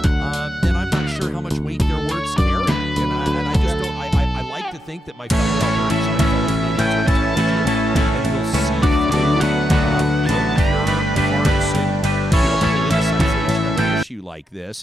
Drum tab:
CC |------|------|------|x-----|
RD |------|------|------|xxxxxx|
HH |xxxxxx|xxxxxx|xxx---|------|
SD |---o--|---o--|------|---o--|
BD |o-o---|o-o---|o-o---|o--o--|

CC |------|------|------|x-----|
RD |xxxxxx|xxxxxx|xxxxxx|-xxxxx|
HH |------|------|------|------|
SD |---o--|---o--|---o--|---o--|
BD |o--o--|o--o--|o--o--|o--o--|